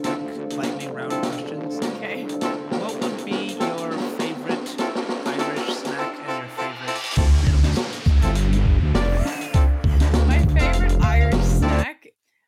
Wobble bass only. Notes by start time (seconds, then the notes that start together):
0.21 D2
0.34 D2
0.80 F1
1.41 E1
1.69 D2
1.99 C2
2.42 D2
2.88 C2
3.31 C2
4.07 D2
4.37 D2
4.96 D2
5.09 D2
5.56 F1
7.17 D2
7.47 D2
8.06 D2
8.23 G1
8.82 D2
8.94 F1
9.84 D2
10.44 D2
10.60 F1
11.03 D2
11.32 F1
11.62 D2